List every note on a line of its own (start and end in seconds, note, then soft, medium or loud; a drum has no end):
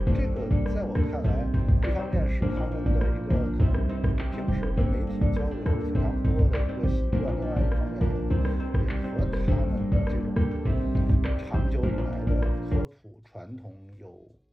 0.00 0.13 C3 medium
0.00 0.13 C4 medium
0.00 0.13 D#4 medium
0.00 0.95 G4 medium
0.07 0.47 G1 loud
0.07 1.31 G2 medium
0.07 0.47 G3 loud
0.07 0.48 A#3 medium
0.07 0.48 D4 medium
0.07 0.48 A4 loud
0.07 0.19 C5 loud
0.07 kick loud
0.07 shaker medium
0.07 maracas medium
0.21 shaker soft
0.21 maracas medium
0.36 1.31 A#3 medium
0.36 closed hi-hat medium
0.36 shaker medium
0.36 maracas medium
0.51 0.64 G1 loud
0.51 0.92 G3 medium
0.51 0.92 A#3 medium
0.51 0.92 D4 medium
0.51 0.92 A4 medium
0.51 0.63 D5 medium
0.51 kick medium
0.51 shaker medium
0.51 maracas medium
0.66 1.31 D4 medium
0.66 cross-stick medium
0.66 maracas medium
0.66 shaker medium
0.80 shaker medium
0.80 maracas medium
0.95 1.26 D2 medium
0.95 1.22 G3 medium
0.95 1.22 A#3 medium
0.95 1.22 D4 medium
0.95 1.31 A4 medium
0.95 1.22 A4 medium
0.95 1.07 A#4 medium
0.95 cross-stick medium
0.95 closed hi-hat medium
0.95 shaker medium
1.10 maracas medium
1.10 shaker medium
1.24 1.65 C2 loud
1.24 2.48 C3 medium
1.24 1.52 G3 loud
1.24 1.52 C4 medium
1.24 1.52 D#4 medium
1.24 1.52 C5 loud
1.24 kick medium
1.24 maracas medium
1.24 shaker medium
1.39 maracas medium
1.39 shaker medium
1.54 1.70 G3 medium
1.54 1.70 C4 medium
1.54 2.48 C4 medium
1.54 1.70 D#4 medium
1.54 1.70 C5 medium
1.54 kick loud
1.54 closed hi-hat medium
1.54 maracas medium
1.54 shaker soft
1.68 1.82 C2 medium
1.68 kick loud
1.68 shaker medium
1.68 maracas medium
1.83 2.48 G3 medium
1.83 1.95 D5 medium
1.83 cross-stick medium
1.83 clap medium
1.83 maracas medium
1.83 shaker medium
1.98 2.14 G3 medium
1.98 2.14 C4 medium
1.98 2.14 D#4 medium
1.98 2.14 C5 medium
1.98 shaker medium
1.98 maracas medium
2.13 2.40 A1 medium
2.13 2.48 D#4 medium
2.13 2.25 C5 medium
2.13 closed hi-hat medium
2.13 shaker soft
2.27 maracas medium
2.27 shaker medium
2.42 2.69 A#1 loud
2.42 3.66 A#2 medium
2.42 2.83 F3 loud
2.42 2.83 A#3 medium
2.42 2.83 D4 medium
2.42 2.83 A#4 loud
2.42 2.54 C5 loud
2.42 kick loud
2.42 shaker medium
2.42 maracas medium
2.57 high timbale medium
2.57 shaker soft
2.57 maracas medium
2.72 3.66 F3 medium
2.72 closed hi-hat medium
2.72 shaker medium
2.72 maracas medium
2.86 3.13 A1 medium
2.86 3.27 F3 medium
2.86 3.27 A#3 medium
2.86 3.27 D4 medium
2.86 3.27 A#4 medium
2.86 2.98 D5 medium
2.86 kick loud
2.86 shaker medium
2.86 maracas medium
3.01 3.66 A#3 medium
3.01 cross-stick medium
3.01 maracas medium
3.01 shaker medium
3.16 shaker medium
3.16 maracas medium
3.30 3.44 A#1 loud
3.30 3.57 F3 medium
3.30 3.57 A#3 medium
3.30 3.58 D4 medium
3.30 3.66 D4 medium
3.30 3.42 A#4 medium
3.30 3.58 A#4 medium
3.30 closed hi-hat loud
3.30 high timbale medium
3.30 shaker medium
3.45 maracas medium
3.45 shaker medium
3.60 4.15 C2 loud
3.60 4.83 C3 medium
3.60 3.87 G3 medium
3.60 3.87 C4 medium
3.60 3.87 D#4 medium
3.60 3.87 C5 loud
3.60 kick loud
3.60 maracas medium
3.60 shaker medium
3.74 cross-stick loud
3.74 maracas medium
3.74 shaker medium
3.89 4.05 G3 medium
3.89 4.05 C4 medium
3.89 4.83 D#4 medium
3.89 4.05 D#4 medium
3.89 4.05 C5 medium
3.89 closed hi-hat medium
3.89 maracas medium
3.89 shaker soft
4.04 kick loud
4.04 cross-stick loud
4.04 shaker medium
4.04 maracas medium
4.18 4.83 C4 medium
4.18 clap medium
4.18 maracas medium
4.18 shaker medium
4.33 4.49 G3 medium
4.33 4.49 C4 medium
4.33 4.49 D#4 medium
4.33 4.49 C5 medium
4.33 shaker medium
4.33 maracas soft
4.48 4.75 F1 medium
4.48 5.65 G4 medium
4.48 4.60 C5 medium
4.48 closed hi-hat medium
4.48 shaker soft
4.63 cross-stick loud
4.63 maracas medium
4.63 shaker medium
4.77 5.18 G1 loud
4.77 6.01 G2 medium
4.77 5.18 G3 medium
4.77 5.18 A#3 medium
4.77 5.18 D4 medium
4.77 5.18 A4 loud
4.77 4.89 C5 loud
4.77 kick loud
4.77 maracas medium
4.77 shaker medium
4.92 shaker soft
4.92 maracas medium
5.07 6.01 A#3 medium
5.07 closed hi-hat medium
5.07 maracas medium
5.07 shaker medium
5.21 5.35 G1 loud
5.21 5.62 G3 medium
5.21 5.62 A#3 medium
5.21 5.62 D4 medium
5.21 5.62 A4 medium
5.21 5.33 D5 medium
5.21 kick loud
5.21 shaker medium
5.21 maracas medium
5.36 5.51 C4 medium
5.36 cross-stick medium
5.36 maracas medium
5.36 shaker medium
5.51 6.01 D4 medium
5.51 shaker medium
5.51 maracas medium
5.66 5.96 D2 medium
5.66 5.93 G3 medium
5.66 5.93 A#3 medium
5.66 5.93 D4 medium
5.66 6.01 A4 medium
5.66 5.93 A4 medium
5.66 5.78 A#4 medium
5.66 cross-stick medium
5.66 closed hi-hat medium
5.66 shaker medium
5.80 maracas medium
5.80 shaker medium
5.95 6.35 C2 loud
5.95 7.19 C3 medium
5.95 6.22 G3 medium
5.95 6.22 C4 medium
5.95 6.22 D#4 medium
5.95 6.22 C5 loud
5.95 kick medium
5.95 maracas medium
5.95 shaker medium
6.10 maracas medium
6.10 shaker medium
6.24 6.40 G3 medium
6.24 6.40 C4 medium
6.24 7.19 D#4 medium
6.24 6.40 D#4 medium
6.24 6.41 C5 medium
6.24 kick loud
6.24 closed hi-hat medium
6.24 shaker soft
6.24 maracas medium
6.39 6.53 C2 medium
6.39 kick loud
6.39 shaker medium
6.39 maracas medium
6.54 7.19 C4 medium
6.54 6.66 D5 medium
6.54 cross-stick medium
6.54 clap medium
6.54 maracas medium
6.54 shaker medium
6.68 6.84 G3 medium
6.68 6.84 C4 medium
6.68 6.85 D#4 medium
6.68 6.85 C5 medium
6.68 shaker medium
6.68 maracas medium
6.83 7.10 A1 medium
6.83 7.19 G4 medium
6.83 6.95 C5 medium
6.83 closed hi-hat medium
6.83 shaker soft
6.98 maracas medium
6.98 shaker medium
7.12 7.40 A#1 loud
7.12 8.36 A#2 medium
7.12 7.53 F3 medium
7.12 7.53 A#3 medium
7.12 7.53 D4 medium
7.12 7.53 A#4 loud
7.12 7.25 C5 loud
7.12 kick loud
7.12 shaker medium
7.12 maracas medium
7.27 high timbale medium
7.27 shaker soft
7.27 maracas medium
7.42 8.36 F3 medium
7.42 closed hi-hat medium
7.42 shaker medium
7.42 maracas medium
7.57 7.84 A1 medium
7.57 7.97 F3 medium
7.57 7.98 A#3 medium
7.57 7.98 D4 medium
7.57 7.98 A#4 medium
7.57 7.69 D5 medium
7.57 kick loud
7.57 shaker medium
7.57 maracas medium
7.72 8.36 A#3 medium
7.72 cross-stick medium
7.72 maracas medium
7.72 shaker medium
7.86 shaker medium
7.86 maracas medium
8.01 8.14 A#1 loud
8.01 8.28 F3 medium
8.01 8.28 A#3 medium
8.01 8.36 D4 medium
8.01 8.28 D4 medium
8.01 8.13 A#4 medium
8.01 8.28 A#4 medium
8.01 closed hi-hat medium
8.01 high timbale medium
8.01 shaker medium
8.16 maracas medium
8.16 shaker medium
8.30 8.85 C2 loud
8.30 9.54 C3 medium
8.30 8.57 G3 loud
8.30 8.57 C4 medium
8.30 8.58 D#4 medium
8.30 8.58 C5 loud
8.30 maracas medium
8.30 shaker medium
8.45 cross-stick loud
8.45 maracas medium
8.45 shaker medium
8.60 8.76 G3 medium
8.60 8.76 C4 medium
8.60 9.54 C4 medium
8.60 8.76 D#4 medium
8.60 8.76 C5 medium
8.60 closed hi-hat medium
8.60 maracas medium
8.60 shaker soft
8.74 kick loud
8.74 cross-stick loud
8.74 shaker medium
8.74 maracas medium
8.89 10.54 G3 medium
8.89 clap medium
8.89 maracas medium
8.89 shaker medium
9.04 9.20 G3 medium
9.04 9.20 C4 medium
9.04 9.20 D#4 medium
9.04 9.20 C5 medium
9.04 shaker medium
9.04 maracas soft
9.19 9.46 F1 loud
9.19 9.54 D#4 medium
9.19 9.31 C5 medium
9.19 closed hi-hat medium
9.19 shaker soft
9.33 cross-stick loud
9.33 maracas medium
9.33 shaker medium
9.48 9.88 G1 loud
9.48 10.72 G2 medium
9.48 9.89 G3 loud
9.48 9.89 A#3 medium
9.48 9.89 D4 medium
9.48 9.89 A4 loud
9.48 9.60 C5 loud
9.48 kick loud
9.48 shaker medium
9.48 maracas medium
9.62 shaker soft
9.62 maracas medium
9.77 10.72 A#3 medium
9.77 closed hi-hat medium
9.77 shaker medium
9.77 maracas medium
9.92 10.05 G1 loud
9.92 10.33 G3 medium
9.92 10.33 A#3 medium
9.92 10.33 D4 medium
9.92 10.33 A4 medium
9.92 10.04 D5 medium
9.92 kick loud
9.92 shaker medium
9.92 maracas medium
10.07 10.72 D4 medium
10.07 cross-stick loud
10.07 shaker medium
10.07 maracas medium
10.21 shaker medium
10.21 maracas medium
10.36 10.67 D2 medium
10.36 10.63 G3 medium
10.36 10.63 A#3 medium
10.36 10.63 D4 medium
10.36 10.51 G4 medium
10.36 10.64 A4 medium
10.36 10.48 A#4 medium
10.36 cross-stick medium
10.36 closed hi-hat medium
10.36 shaker medium
10.51 10.72 A4 medium
10.51 maracas medium
10.51 shaker medium
10.65 11.06 C2 loud
10.65 11.89 C3 medium
10.65 10.93 G3 loud
10.65 10.93 C4 medium
10.65 10.93 D#4 medium
10.65 10.93 C5 loud
10.65 kick medium
10.65 maracas medium
10.65 shaker medium
10.81 maracas medium
10.81 shaker medium
10.95 11.11 G3 medium
10.95 11.11 C4 medium
10.95 11.89 D#4 medium
10.95 11.11 D#4 medium
10.95 11.11 C5 medium
10.95 kick loud
10.95 closed hi-hat medium
10.95 maracas medium
10.95 shaker soft
11.10 11.23 C2 medium
11.10 kick loud
11.10 shaker medium
11.10 maracas medium
11.24 11.89 C4 medium
11.24 11.36 D5 medium
11.24 cross-stick medium
11.24 clap medium
11.24 maracas medium
11.24 shaker medium
11.39 shaker medium
11.39 maracas soft
11.54 11.81 A1 medium
11.54 11.70 G3 medium
11.54 11.70 C4 medium
11.54 11.70 D#4 medium
11.54 11.89 G4 medium
11.54 11.66 C5 medium
11.54 11.70 C5 medium
11.54 closed hi-hat medium
11.54 shaker medium
11.68 maracas medium
11.68 shaker medium
11.83 12.10 A#1 loud
11.83 12.85 A#2 medium
11.83 12.24 F3 loud
11.83 12.24 A#3 medium
11.83 12.24 D4 medium
11.83 12.24 A#4 loud
11.83 11.95 C5 loud
11.83 kick loud
11.83 shaker medium
11.83 maracas medium
11.98 high timbale medium
11.98 maracas medium
11.98 shaker soft
12.13 12.85 F3 medium
12.13 closed hi-hat medium
12.13 maracas medium
12.13 shaker medium
12.27 12.54 A1 medium
12.27 12.68 F3 medium
12.27 12.68 A#3 medium
12.27 12.68 D4 medium
12.27 12.68 A#4 medium
12.27 12.39 D5 medium
12.27 kick loud
12.27 maracas medium
12.27 shaker medium
12.42 12.85 A#3 medium
12.42 cross-stick loud
12.42 maracas medium
12.42 shaker medium
12.57 shaker medium
12.57 maracas medium
12.71 12.85 A#1 loud
12.71 12.85 F3 medium
12.71 12.85 A#3 medium
12.71 12.85 D4 medium
12.71 12.84 A#4 medium
12.71 12.85 A#4 medium
12.71 closed hi-hat medium
12.71 high timbale medium
12.71 shaker medium